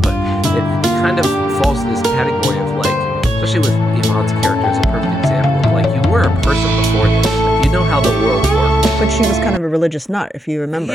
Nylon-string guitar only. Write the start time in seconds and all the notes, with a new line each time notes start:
0.04 F4
0.45 E4
0.84 F4
1.24 G4
2.05 A#4
2.85 C5
3.25 C#5
6.45 E4
7.25 A4
8.04 G4
8.44 A4
9.04 G4
9.24 F4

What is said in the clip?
But it, it- kind of falls to this category of like, especially with Yvonne's character as a perfect example of like you were a person before this, like you know how the world worked. but she was kind of a religious nut, if you remember.